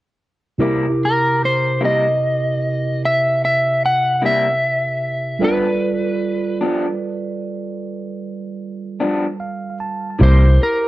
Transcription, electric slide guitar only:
1.05 1.44 A#4 medium
1.45 1.84 C5 medium
1.85 3.05 D#5 medium
3.05 3.44 E5 medium
3.45 3.84 E5 medium
3.86 4.25 F#5 medium
4.26 5.47 E5 medium
5.44 6.59 B4 medium
10.23 10.63 C5 medium
10.63 10.87 A#4 medium

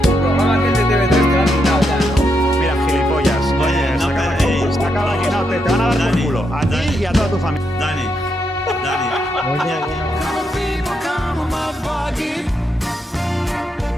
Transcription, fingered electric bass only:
0.04 0.71 F#1 medium
0.74 1.07 A#1 medium
1.10 2.12 C#2 loud
2.17 3.21 C#2 medium
3.24 3.96 C#2 medium
4.01 4.37 F1 medium
4.40 5.63 F#1 medium
5.67 6.59 A#1 medium
6.63 7.11 F1 medium
7.15 11.77 F#1 medium

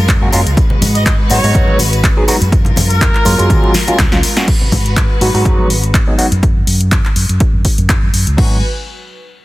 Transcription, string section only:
0.00 4.44 G#3 medium
0.00 0.55 F4 medium
0.00 0.55 A#4 medium
0.57 2.50 F#4 medium
0.57 2.50 B4 medium
2.52 4.46 F4 medium
2.52 4.46 A#4 medium
4.47 6.41 G#3 medium
4.47 6.41 F#4 medium
4.47 6.41 B4 medium
8.38 8.61 F#4 medium
8.38 8.61 B4 medium
8.38 8.61 G#5 medium

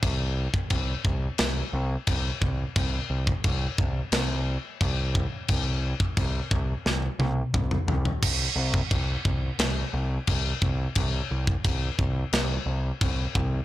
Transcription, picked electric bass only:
0.03 0.47 C2 medium
0.71 0.93 C2 medium
1.05 1.27 C2 medium
1.39 1.61 C2 medium
1.73 1.95 C2 medium
2.07 2.30 C2 loud
2.41 2.63 C2 medium
2.76 2.98 C2 loud
3.10 3.32 C2 loud
3.44 3.66 C2 medium
3.78 4.00 C2 medium
4.12 4.56 C2 medium
4.81 5.25 C2 medium
5.49 5.93 C2 medium
6.17 6.39 C2 loud
6.51 6.73 C2 medium
6.86 7.08 C2 medium
7.19 7.41 C2 medium
7.54 7.76 C2 medium
7.88 8.10 C2 loud
8.23 8.47 C2 medium
8.56 8.80 C2 loud
8.91 9.15 C2 medium
9.26 9.49 C2 medium
9.59 9.83 C2 medium
9.94 10.18 C2 loud
10.28 10.52 C2 medium
10.62 10.86 C2 medium
10.96 11.20 C2 medium
11.31 11.55 C2 medium
11.64 11.89 C2 medium
11.99 12.23 C2 medium
12.33 12.57 C2 loud
12.66 12.90 C2 loud
13.01 13.25 C2 medium
13.35 13.59 C2 loud

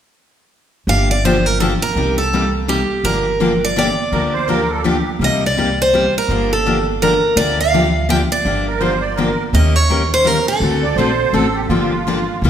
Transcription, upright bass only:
0.87 1.74 G1 medium
1.95 2.82 C2 medium
3.04 3.90 G1 medium
4.12 4.99 D2 medium
5.19 6.06 C2 medium
6.28 7.15 G1 medium
7.36 8.23 D2 medium
8.45 9.32 G1 medium
9.53 10.40 D#2 medium
10.60 10.90 D2 medium
10.96 11.28 A#1 medium
11.33 11.64 A1 medium
11.69 12.27 G1 medium
12.42 12.50 C2 medium

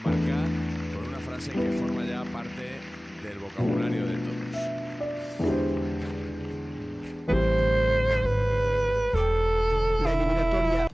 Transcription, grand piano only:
0.05 3.65 E2 soft
0.05 3.66 E3 soft
0.05 3.63 A3 soft
0.05 3.66 D4 soft
0.05 1.56 B4 soft
1.54 3.64 G3 soft
1.54 3.65 B3 soft
1.54 3.66 E4 soft
1.54 3.66 B4 soft
3.58 5.42 B2 soft
3.58 5.43 F3 soft
3.64 5.45 A3 soft
3.64 5.44 D4 soft
3.69 5.47 B4 soft
4.53 5.26 E5 soft
5.00 5.64 D5 soft
5.39 7.26 E2 soft
5.39 7.26 E3 soft
5.44 7.28 G#3 soft
5.44 7.29 D4 soft
5.48 7.30 G4 soft
5.48 7.32 C5 medium
7.28 10.87 E3 medium
7.28 10.87 G3 soft
7.28 10.87 A3 soft
7.28 10.87 C4 soft
7.33 10.87 G4 medium

